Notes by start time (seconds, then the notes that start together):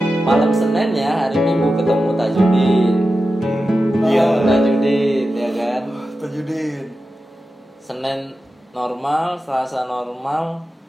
Already playing: E3 G#3 D4 F#4 G#4 B4 D5 F#5
0.27 A3 G#4 B4
0.31 C#4 G#4 B4 C#5 E5
1.34 E3 C#4 G#4 B4
1.59 A3 G#4 B4 C#5 F#5
1.86 C#4 G#4 B4
2.34 F#3 A3 G#4
2.39 E4 G#4 C#5 E5
2.64 A3 E4 G#4
3.42 C#3
3.68 A3 E4 G#4
3.94 A3 E4 G#4
4.39 A3 G#4
4.45 C#4 G#4 B4 C#5
4.51 E5